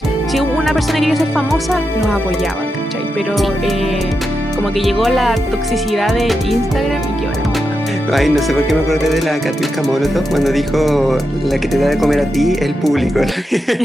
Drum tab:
HH |x-----x-----x---x-----x-----x---|x-----x-----xxxx----------------|x-----x-----x---x-----x-----x---|x-----x-----x---x---x-x---x-o---|
CP |----------------x---------------|--------------------------------|----------------x---------------|------------------------x-------|
SD |----------------o---------------|------------r-------------------|----------------o---------------|------------------------o-------|
BD |o-------------o-------------o---|------o-------------------------|o-------------o-------------o---|------o-------------o-----o-----|

HH |x-----x-----x---x-----x-----x---|x-----x-----xxxxx---x-xxxxx-x---|x---xxxxx---x---x-----x-----x---|x---x-x-x---x---x-----x-------x-|
CP |----------------x---------------|------------------------x-------|--------------------------------|--------------------------------|
SD |----------------o---------------|------------r---o-------o-------|--------------------------------|--------------------------------|
BD |o-------------o-------------o---|------o-------------------------|--------------------------------|--------------------------------|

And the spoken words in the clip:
Si una persona quería ser famosa, los apoyaban, ¿cachai? Pero Sí. eh, como que llegó la toxicidad de Instagram y quedó la embarrada. Ay, no sé por qué me acordé de la Katiuska Molotov cuando dijo la que te da de comer a ti es el público.